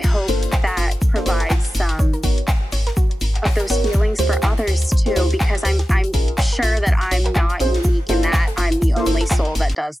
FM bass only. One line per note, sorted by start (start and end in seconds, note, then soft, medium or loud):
0.28 0.46 G1 loud
0.77 0.95 G1 medium
1.26 1.44 G1 medium
1.75 1.93 G1 medium
2.23 2.41 G#1 loud
2.72 2.90 G#1 medium
3.21 3.39 G#1 loud
3.70 3.88 G#1 medium
4.19 4.37 D2 loud
4.67 4.85 D2 medium
5.16 5.34 D2 medium
5.65 5.83 D2 medium
6.14 6.32 A#1 loud
6.63 6.80 A#1 medium
7.11 7.29 A#1 loud
7.60 7.78 A#1 medium
8.09 8.27 G1 loud
8.58 8.76 G1 medium
9.06 9.24 G1 loud
9.55 9.73 G1 medium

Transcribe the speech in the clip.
hope that provides some of those feelings for others too because i'm i'm sure that i'm not unique in that i'm the only soul that does